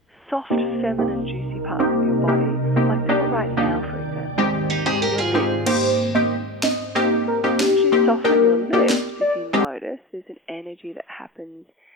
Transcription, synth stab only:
0.50 0.95 A#3 medium
0.50 0.95 C4 medium
0.50 0.95 D#4 medium
0.50 0.95 G4 loud
0.98 1.20 A#3 medium
0.98 1.20 C4 medium
0.98 1.20 D#4 medium
0.98 1.20 G4 medium
1.79 2.24 A#3 medium
1.79 2.24 C4 medium
1.79 2.24 D#4 medium
1.79 2.24 G4 loud
2.28 2.49 A#3 medium
2.28 2.49 C4 medium
2.28 2.49 D#4 medium
2.28 2.49 G4 medium
2.76 2.97 A#3 medium
2.76 2.97 C4 medium
2.76 2.98 D#4 medium
2.76 2.98 G4 medium
3.09 3.53 A#3 medium
3.09 3.53 D4 medium
3.09 3.53 D#4 medium
3.09 3.53 G4 loud
3.57 3.78 A#3 medium
3.57 3.78 D4 medium
3.57 3.78 D#4 medium
3.57 3.78 G4 medium
4.38 4.82 G#3 medium
4.38 4.82 C4 medium
4.38 4.82 D#4 medium
4.38 4.82 G4 loud
4.86 5.07 G#3 medium
4.86 5.07 C4 medium
4.86 5.07 D#4 medium
4.86 5.07 G4 medium
5.34 5.55 G#3 medium
5.34 5.55 C4 medium
5.34 5.56 D#4 medium
5.34 5.56 G4 medium
5.66 6.11 A#3 medium
5.66 6.11 C4 medium
5.66 6.11 D#4 medium
5.66 6.11 G4 loud
6.15 6.36 A#3 medium
6.15 6.36 C4 medium
6.15 6.36 D#4 medium
6.15 6.36 G4 medium
6.95 7.40 A#3 medium
6.95 7.40 C4 medium
6.95 7.40 D#4 medium
6.95 7.40 G4 loud
7.44 7.65 A#3 medium
7.44 7.65 C4 medium
7.44 7.65 D#4 medium
7.44 7.65 G4 medium
7.92 8.13 A#3 medium
7.92 8.13 C4 medium
7.92 8.13 D#4 medium
7.92 8.14 G4 medium
8.24 8.69 A#3 medium
8.24 8.69 D4 medium
8.24 8.69 D#4 medium
8.24 8.69 G4 loud
8.73 8.94 A#3 medium
8.73 8.94 D4 medium
8.73 8.94 D#4 medium
8.73 8.94 G4 medium
9.53 9.65 G#3 medium
9.53 9.65 C4 medium
9.53 9.65 D#4 medium
9.53 9.65 G4 loud

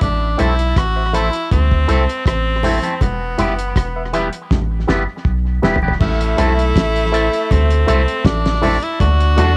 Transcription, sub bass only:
0.02 0.36 A1 loud
0.40 0.74 B1 medium
0.77 1.30 A1 loud
1.52 1.86 D2 medium
1.89 2.07 C2 medium
2.26 2.79 A1 medium
3.02 3.35 E1 loud
3.39 3.73 F#1 loud
3.77 4.29 E1 medium
4.52 4.85 A1 medium
4.89 5.07 G1 loud
5.26 5.60 B1 medium
5.64 5.97 E1 medium
6.01 6.35 A1 loud
6.39 6.73 B1 loud
6.76 7.29 A1 loud
7.51 7.85 D2 loud
7.89 8.06 C2 medium
8.25 8.78 A1 medium
9.01 9.40 D2 loud
9.39 9.57 E2 medium

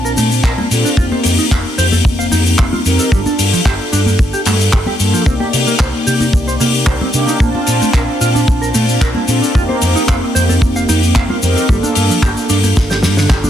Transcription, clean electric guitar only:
0.05 0.11 A#4 medium
0.17 0.28 A3 loud
0.44 0.51 A#4 medium
0.58 0.65 A#3 medium
0.85 0.89 D4 medium
0.98 1.05 F4 loud
1.12 1.18 C5 medium
1.38 1.45 D#4 medium
1.51 1.58 F5 medium
1.78 1.85 C5 loud
1.92 1.96 A4 medium
2.19 2.25 F5 medium
2.32 2.42 D#4 loud
2.59 2.66 F5 medium
2.72 2.79 F4 medium
2.99 3.03 A4 medium
3.12 3.19 G3 loud
3.26 3.33 D4 medium
3.53 3.59 F3 loud
3.65 3.73 G4 loud
3.92 4.00 D4 medium
4.06 4.10 A#3 medium
4.33 4.40 G4 medium
4.46 4.53 A3 medium
4.73 4.77 G4 medium
4.87 4.93 G4 medium
5.13 5.23 F3 medium
5.26 5.33 C4 medium
5.40 5.47 G4 medium
5.67 5.74 A#3 loud
5.80 5.87 C5 medium
6.07 6.14 G4 medium
6.21 6.25 D#4 medium
6.48 6.54 C5 medium
6.60 6.71 A#3 loud
6.87 6.94 C5 medium
7.01 7.08 C4 medium
7.28 7.32 D#4 medium
7.41 7.48 A#3 loud
7.55 7.61 F4 medium
7.82 7.88 A3 medium
7.94 8.01 A#4 loud
8.21 8.28 F4 loud
8.35 8.39 D4 medium
8.62 8.68 A#4 medium
8.74 8.85 A3 loud
9.01 9.08 A#4 medium
9.15 9.22 A#3 medium
9.42 9.46 D4 medium
9.55 9.62 F4 loud
9.69 9.75 C5 medium
9.96 10.02 D#4 loud
10.08 10.16 F5 loud
10.35 10.42 C5 loud
10.49 10.53 A4 medium
10.76 10.82 F5 medium
10.89 10.99 D#4 loud
11.15 11.23 F5 loud
11.30 11.36 F4 medium
11.56 11.60 A4 medium
11.69 11.76 G3 loud
11.83 11.90 D4 medium
12.10 12.16 F3 loud
12.23 12.30 G4 loud
12.49 12.56 D4 loud
12.63 12.67 A#3 medium
12.90 12.97 G4 medium
13.03 13.14 G3 medium
13.17 13.27 D3 loud
13.30 13.37 G4 medium
13.44 13.48 D4 medium

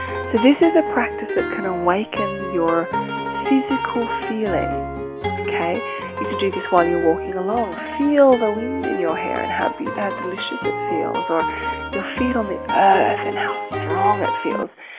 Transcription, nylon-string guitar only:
0.00 0.32 C3 medium
0.08 0.33 F4 medium
0.08 0.32 G4 soft
0.08 0.33 G#4 medium
0.34 0.54 F4 soft
0.34 0.54 G4 soft
0.34 0.55 G#4 soft
0.58 1.09 D#3 medium
0.85 1.09 D#4 soft
0.85 1.09 G#4 soft
0.85 1.09 A#4 soft
1.10 1.31 D#4 soft
1.10 1.31 G#4 soft
1.10 1.31 A#4 soft
1.36 1.87 D#3 medium
1.62 1.87 D#4 soft
1.62 1.87 G4 soft
1.62 1.88 A#4 medium
1.88 2.08 D#4 soft
1.88 2.09 G4 soft
1.88 2.09 A#4 soft
2.14 2.64 C#3 medium
2.39 2.63 C#4 soft
2.39 2.64 F4 soft
2.39 2.64 G#4 soft
2.65 3.06 C#4 soft
2.65 3.07 F4 soft
2.65 3.07 G#4 soft
2.91 3.41 G#3 medium
3.17 3.41 C#4 soft
3.17 3.41 F4 soft
3.17 3.42 G#4 medium
3.42 3.63 C#4 soft
3.42 3.63 F4 soft
3.42 3.63 G#4 medium
3.67 4.18 C#3 medium
3.94 4.18 A#3 soft
3.94 4.19 C#4 soft
3.94 4.19 G#4 medium
4.19 4.61 A#3 soft
4.19 4.61 C#4 soft
4.19 4.61 G#4 soft
4.45 4.95 C#3 medium
4.70 4.94 A#3 medium
4.70 4.95 C#4 soft
4.70 4.95 G#4 medium
4.95 5.16 A#3 soft
4.95 5.17 C#4 soft
4.95 5.17 G#4 medium
5.21 5.46 F#3 medium
5.46 5.70 F#4 soft
5.46 5.71 G#4 soft
5.46 5.71 A#4 soft
5.72 6.13 F#4 soft
5.72 6.14 G#4 soft
5.72 6.14 A#4 medium
5.98 6.48 C#3 medium
6.23 6.48 F#4 medium
6.23 6.48 G#4 soft
6.23 6.49 A#4 medium
6.49 6.70 F#4 soft
6.49 6.70 G#4 soft
6.49 6.70 A#4 soft
6.75 7.26 D#3 medium
7.00 7.24 D#4 soft
7.00 7.24 G4 soft
7.00 7.25 A#4 soft
7.25 7.67 D#4 soft
7.25 7.68 G4 soft
7.25 7.68 A#4 soft
7.51 8.02 A#3 medium
7.77 8.03 D#4 soft
7.77 8.03 G4 soft
7.77 8.03 A#4 medium
8.04 8.25 D#4 soft
8.04 8.25 G4 soft
8.04 8.25 A#4 soft
8.29 8.80 F3 medium
8.55 8.80 D#4 soft
8.55 8.80 F4 soft
8.55 8.80 A4 soft
8.81 9.23 D#4 soft
8.81 9.23 F4 soft
8.81 9.23 A4 soft
9.07 9.57 C3 medium
9.33 9.57 D#4 soft
9.33 9.58 F4 soft
9.33 9.58 A4 medium
9.58 9.79 D#4 soft
9.58 9.79 F4 soft
9.58 9.80 A4 soft
9.85 10.35 A#3 medium
10.10 10.35 F4 soft
10.10 10.35 A#4 soft
10.10 10.35 C#5 soft
10.36 10.77 F4 soft
10.36 10.78 A#4 soft
10.36 10.78 C#5 soft
10.61 11.12 F3 medium
10.88 11.12 F4 medium
10.88 11.13 A#4 soft
10.88 11.13 C#5 medium
11.13 11.34 F4 soft
11.13 11.35 A#4 soft
11.13 11.35 C#5 medium
11.39 11.89 D#3 medium
11.65 11.90 C#4 soft
11.65 11.90 D#4 soft
11.65 11.91 G4 medium
11.91 12.32 C#4 soft
11.91 12.33 D#4 soft
11.91 12.33 G4 medium
12.16 12.66 A#3 medium
12.41 12.66 C#4 medium
12.41 12.67 D#4 soft
12.41 12.67 G4 medium
12.67 12.88 C#4 soft
12.67 12.89 D#4 soft
12.67 12.88 G4 medium
12.93 13.43 G#3 soft
13.18 13.43 D#4 soft
13.18 13.43 G#4 soft
13.18 13.44 C5 soft
13.44 13.86 D#4 soft
13.44 13.86 G#4 soft
13.44 13.87 C5 soft
13.70 14.21 D#3 medium
13.95 14.21 D#4 soft
13.95 14.21 G#4 soft
13.95 14.22 C5 medium
14.22 14.43 D#4 soft
14.22 14.43 G#4 soft
14.22 14.44 C5 soft
14.48 14.63 G#3 medium

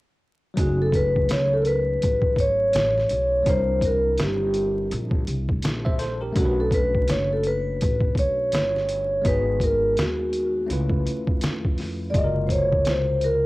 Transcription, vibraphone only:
0.59 0.81 F#4 medium
0.82 0.94 A4 medium
0.95 1.28 B4 medium
1.32 1.53 C#5 medium
1.53 1.61 A4 medium
1.62 1.67 A#4 medium
1.67 2.41 B4 loud
2.40 3.51 C#5 medium
3.49 3.85 C5 medium
3.85 4.18 A#4 medium
4.22 4.89 G4 medium
6.38 6.59 F#4 medium
6.60 6.72 A4 medium
6.74 7.10 B4 loud
7.10 7.29 C#5 loud
7.33 7.46 A4 medium
7.47 8.14 B4 loud
8.19 9.29 C#5 loud
9.27 9.60 B4 medium
9.64 9.96 A#4 medium
10.00 10.67 F#4 medium
12.10 12.15 D5 medium
12.17 12.47 D#5 medium
12.47 12.51 C5 medium
12.52 12.88 C#5 medium
12.89 13.24 C5 medium
13.24 13.46 A#4 medium

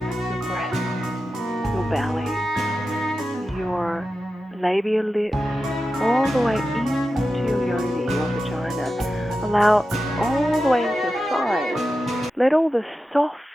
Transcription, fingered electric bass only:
0.00 0.60 B1 medium
0.73 1.52 B2 medium
1.64 2.44 G#1 medium
2.56 3.36 G#2 medium
5.33 6.12 C#2 medium
6.25 7.04 C#2 medium
7.17 7.96 B1 medium
8.08 8.87 B1 medium
9.00 9.79 A#1 medium
9.91 10.71 A#1 medium

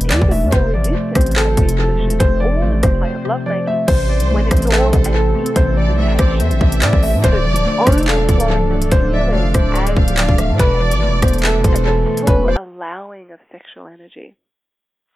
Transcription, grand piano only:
0.10 0.28 D5 medium
0.31 0.49 E5 medium
0.52 0.70 C5 loud
0.74 1.13 D5 medium
1.15 1.33 C5 medium
1.36 1.76 A4 loud
1.79 2.18 A4 medium
2.20 2.37 C5 loud
2.40 2.80 D5 medium
2.83 3.42 C5 medium
3.46 3.64 D5 medium
3.67 3.85 E5 medium
3.88 4.05 C5 loud
4.09 4.48 D5 medium
4.51 4.69 C5 medium
4.72 5.11 A4 medium
5.14 5.54 A4 medium
5.56 5.74 C5 loud
5.77 6.16 D5 medium
6.19 6.78 C5 medium
6.82 7.00 D5 medium
7.03 7.21 E5 medium
7.24 7.42 C5 loud
7.45 7.84 D5 medium
7.86 8.04 C5 medium
8.08 8.47 A4 medium
8.50 8.89 A4 medium
8.91 9.09 C5 loud
9.14 9.52 D5 medium
9.54 10.13 C5 medium
10.17 10.35 D5 medium
10.39 10.56 E5 medium
10.60 10.77 B4 loud
10.81 11.20 D5 medium
11.22 11.40 C5 medium
11.44 11.83 A4 medium
11.85 12.25 A4 medium
12.27 12.45 B4 loud
12.48 12.57 C5 medium

